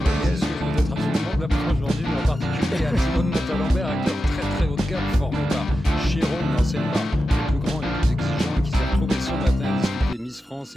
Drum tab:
CC |x---------------|----------------|----------------|----------------|
HH |----x---x---x---|x---x---x---x---|x---x---x---x---|x---x---x---x---|
SD |----o-----o-o---|----o--o----o---|----o--o----o---|----o-----o-o---|
BD |o-o-----o-----o-|o-o-----o-----o-|o-o-----o-----o-|--o-----o-----o-|

CC |----------------|----------------|----------------|
HH |x---x---x---x---|x---x---x---x---|x---x---x---x---|
SD |----o-------o---|----o-------o---|----o--o----o---|
BD |o-o-----o-----o-|o-o-----o-----o-|o-o-----o-----o-|